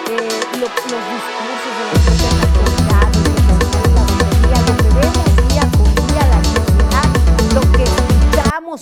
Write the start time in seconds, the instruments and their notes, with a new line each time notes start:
Already playing: string section D3 A3 E4 F#4, riser
0.06 synth arpeggio sound E3, analog synth pad F#3 B3 E4, kick, closed hi-hat, shaker
0.18 cross-stick, open hi-hat, low conga
0.30 synth arpeggio sound E3, analog synth pad F#3 B3 E4, open hi-hat, shaker
0.42 cross-stick, closed hi-hat
0.53 synth arpeggio sound E3, analog synth pad F#3 B3 E4, kick, snare, closed hi-hat, low conga, shaker
0.66 closed hi-hat
0.77 synth arpeggio sound E3, analog synth pad F#3 B3 E4, cross-stick, open hi-hat, shaker
0.89 closed hi-hat, low conga
1.01 analog synth pad F#3 B3 E4
1.25 analog synth pad F#3 B3 E4
1.48 analog synth pad F#3 B3 E4
1.72 analog synth pad F#3 B3 E4
1.95 synth arpeggio sound E3 E4, kick, closed hi-hat, crash, ride, tambourine, impact, shaker
2.07 analog synth bass E2, synth arpeggio sound E3 E4, cross-stick, snare, closed hi-hat, tambourine, low conga
2.19 analog synth bass E2, analog synth pad G3 B3 E4, synth arpeggio sound E4 E5, open hi-hat, ride, shaker
2.31 analog synth bass E2, synth arpeggio sound E3 E4, closed hi-hat, tambourine
2.42 synth arpeggio sound E4 E5, kick, cross-stick, snare, closed hi-hat, ride, tambourine, low conga, shaker
2.55 analog synth bass E2, synth arpeggio sound F#3 F#4, closed hi-hat, tambourine
2.66 analog synth bass E2, cross-stick, open hi-hat, ride, shaker
2.78 analog synth bass F#2, synth arpeggio sound B3 B4, closed hi-hat, tambourine, low conga
2.90 synth arpeggio sound G3 G4, kick, closed hi-hat, ride, tambourine, shaker
3.02 analog synth bass E2, synth arpeggio sound E3 E4, cross-stick, closed hi-hat, tambourine
3.13 analog synth bass E2, synth arpeggio sound G3 G4, open hi-hat, ride, low conga, shaker
3.25 analog synth bass E2, synth arpeggio sound D3 D4, cross-stick, closed hi-hat, tambourine
3.37 synth arpeggio sound B3 B4, kick, snare, closed hi-hat, ride, tambourine, shaker
3.49 analog synth bass E2, synth arpeggio sound F#3 F#4, closed hi-hat, tambourine, low conga
3.61 analog synth bass E2, synth arpeggio sound B3 B4, cross-stick, open hi-hat, ride, shaker
3.73 analog synth bass E2, synth arpeggio sound B3 B4, closed hi-hat, tambourine
3.84 synth arpeggio sound G3 G4, kick, cross-stick, closed hi-hat, ride, tambourine, low conga, shaker
3.96 analog synth bass E2, synth arpeggio sound B2 B3, open hi-hat, tambourine
4.08 analog synth bass E2, analog synth pad G3 B3 E4, synth arpeggio sound G3 G4, open hi-hat, ride, shaker
4.20 analog synth bass E2, synth arpeggio sound B3 B4, cross-stick, closed hi-hat, tambourine, low conga
4.32 synth arpeggio sound B3 B4, kick, snare, closed hi-hat, ride, tambourine, shaker
4.43 analog synth bass E2, synth arpeggio sound E3 E4, cross-stick, closed hi-hat, tambourine
4.55 analog synth bass E2, open hi-hat, ride, low conga, shaker
4.67 analog synth bass F#2, synth arpeggio sound B3 B4, closed hi-hat, tambourine
4.79 synth arpeggio sound G3 G4, kick, cross-stick, closed hi-hat, ride, tambourine, shaker
4.90 analog synth bass E2, synth arpeggio sound B2 B3, closed hi-hat, tambourine, low conga
5.03 analog synth bass E2, analog synth pad G3 B3 E4, synth arpeggio sound B3 B4, cross-stick, open hi-hat, ride, shaker
5.14 analog synth bass E2, synth arpeggio sound B3 B4, snare, closed hi-hat, tambourine
5.26 synth arpeggio sound G3 G4, kick, snare, closed hi-hat, ride, tambourine, low conga, shaker
5.38 analog synth bass E2, synth arpeggio sound E3 E4, cross-stick, snare, closed hi-hat, tambourine
5.50 analog synth bass E2, synth arpeggio sound E3 E4, open hi-hat, ride, shaker
5.62 analog synth bass E2, synth arpeggio sound B3 B4, cross-stick, closed hi-hat, tambourine, low conga
5.73 synth arpeggio sound D3 D4, kick, closed hi-hat, ride, tambourine, shaker
5.85 analog synth bass D2, synth arpeggio sound D3 D4, snare, closed hi-hat, tambourine
5.97 analog synth bass D2, analog synth pad F#3 A3 D4, synth arpeggio sound D4 D5, cross-stick, open hi-hat, ride, low conga, shaker
6.09 analog synth bass D2, synth arpeggio sound D3 D4, closed hi-hat, tambourine
6.20 synth arpeggio sound D4 D5, kick, cross-stick, snare, closed hi-hat, ride, tambourine, shaker
6.32 analog synth bass D2, synth arpeggio sound E3 E4, closed hi-hat, tambourine, low conga
6.44 analog synth bass D2, open hi-hat, ride, shaker
6.56 analog synth bass E2, synth arpeggio sound A3 A4, cross-stick, closed hi-hat, tambourine
6.68 synth arpeggio sound F#3 F#4, kick, closed hi-hat, ride, tambourine, low conga, shaker
6.80 analog synth bass D2, synth arpeggio sound D3 D4, cross-stick, closed hi-hat, tambourine
6.91 analog synth bass D2, synth arpeggio sound F#3 F#4, open hi-hat, ride, shaker
7.03 analog synth bass D2, synth arpeggio sound C3 C4, closed hi-hat, tambourine, low conga
7.15 synth arpeggio sound B3 B4, kick, cross-stick, snare, closed hi-hat, ride, tambourine, shaker
7.27 analog synth bass D2, synth arpeggio sound E3 E4, closed hi-hat, tambourine
7.39 analog synth bass D2, synth arpeggio sound A3 A4, cross-stick, open hi-hat, ride, low conga, shaker
7.50 analog synth bass D2, synth arpeggio sound A3 A4, closed hi-hat, tambourine
7.62 synth arpeggio sound F#3 F#4, kick, closed hi-hat, ride, tambourine, shaker
7.74 analog synth bass D2, synth arpeggio sound A2 A3, cross-stick, open hi-hat, tambourine, low conga
7.86 analog synth bass D2, analog synth pad F#3 A3 D4, synth arpeggio sound F#3 F#4, open hi-hat, ride, shaker
7.98 analog synth bass D2, synth arpeggio sound B3 B4, cross-stick, closed hi-hat, tambourine
8.09 synth arpeggio sound B3 B4, kick, snare, closed hi-hat, ride, tambourine, low conga, shaker
8.21 analog synth bass D2, synth arpeggio sound D3 D4, closed hi-hat, tambourine
8.33 analog synth bass D2, cross-stick, snare, open hi-hat, ride, shaker
8.45 analog synth bass E2, synth arpeggio sound A3 A4, closed hi-hat, tambourine, low conga